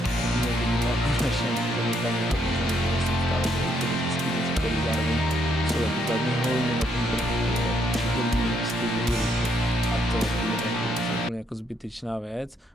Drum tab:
CC |x-----|------|------|------|
RD |-xxxxx|xxxxxx|xxxxxx|xxxxxx|
SD |---o--|---o--|---o--|---o--|
BD |o-----|o-----|o-----|o---o-|

CC |x-----|
RD |-xxxxx|
SD |---o--|
BD |o-----|